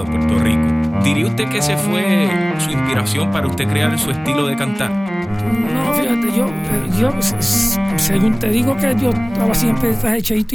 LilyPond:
\new Staff \with { instrumentName = "Cello" } { \clef bass \time 4/4 \key aes \lydian \tempo 4 = 73 ees,4 g,16 bes,16 c16 d16 aes16 g16 f16 ees16 c16 aes,16 g,16 f,16 | aes,16 bes16 ees16 d'16 bes16 aes16 g16 f16 aes,16 bes16 ees16 d'16 bes16 g16 ees16 c16 | aes,16 g16 aes,16 bes16 g16 ees16 c16 bes,16 aes,16 g16 aes,16 bes16 g16 ees16 c16 aes,16 | }